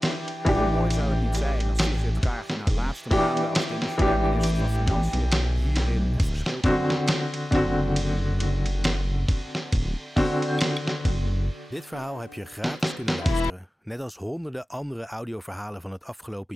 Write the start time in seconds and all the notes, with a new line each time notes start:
Already playing: E3 D4 G4
0.02 snare, ride
0.28 ride
0.45 A1 E3 D4 G4, kick, ride
0.90 ride
1.35 ride
1.60 ride
1.79 snare, ride
2.23 kick, ride
2.50 snare
2.67 E1, kick, ride
3.11 E3 D4 G4, kick, open hi-hat
3.37 ride
3.55 snare, ride
3.82 snare
3.98 A1 E3 D4 G4, kick, ride
4.43 ride
4.87 kick, ride
5.13 B1, ride
5.32 snare, ride
5.76 snare, ride
6.20 D1, kick, ride
6.46 snare
6.64 D3 C4 F#4, kick, ride
6.90 snare
7.08 snare, ride
7.34 ride
7.51 F#1 D3 C4 F#4, kick, ride
7.96 ride
8.40 ride
8.66 ride
8.84 snare, ride
9.29 kick, ride
9.55 snare
9.72 D1, kick, ride
10.16 D3 C4 F#4, kick, open hi-hat
10.42 ride
10.61 snare, ride
10.87 snare
11.05 F#1, kick, ride
12.64 snare
12.83 snare
13.08 snare
13.25 E1 E3 E4, kick, ride